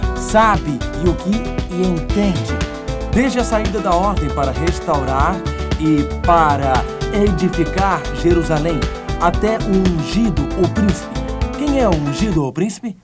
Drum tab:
CC |----------------|x---------------|----------------|----------------|
HH |xxxxxxxxxxxxxxxx|xxxxxxxxxxxxxxxx|xxxxxxxxxxxxxxxx|xxxxxxxxxxxxxxxx|
CP |----------------|----x-------x---|----x-------x---|----x-------x---|
SD |----o------oo---|----o-------o---|----o------oo---|----o-------o---|
T1 |----------------|------o---------|----------o-----|------o---------|
BD |o---o-o-o---o---|o---o---o---o---|o---o---o---o---|o---o---o---o---|

CC |----------------|----------------|
HH |xxxxxxxxxxxxxxxx|xxxxxxxxxxxxxxxx|
CP |----x-------x---|----x-------x---|
SD |----o------oo---|----o-------o---|
T1 |------o---o-----|------o---------|
BD |o---o-o-o---o---|o---o---o---o---|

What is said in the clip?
Sabe e o que e entende. Desde a saída da ordem para restaurar e para edificar Jerusalém, até o ungido, o príncipe. Quem é o ungido, o príncipe?